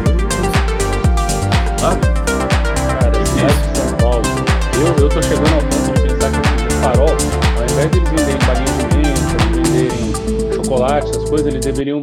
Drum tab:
CC |----------------|----------------|----------------|----------------|
HH |xxoxxxoxxooxxxox|xxoxxxoxxxoxxxox|xxoxxxoxxxoxxxox|xxoxxxoxxxoxxxox|
SH |xxxxxxxxxxxxxxxx|xxxxxxxxxxxxxxxx|xxxxxxxxxxxxxxxx|xxxxxxxxxxxxxxxx|
CP |----x-------x---|----x------xx---|----x-------x---|----x------xx---|
SD |-------------r-r|----------------|-------------r--|----------------|
BD |o---o---o---o---|o---o---o---o---|o---o---o---o---|o---o---o---o---|

CC |----------------|x---------------|
HH |xxoxxxoxxooxxxox|----------------|
SH |xxxxxxxxxxxxxxxx|xxxxxxxxxxxxxxxx|
CP |----x------xx---|----------------|
SD |-------------ro-|----------------|
BD |o---o---o---o---|----------------|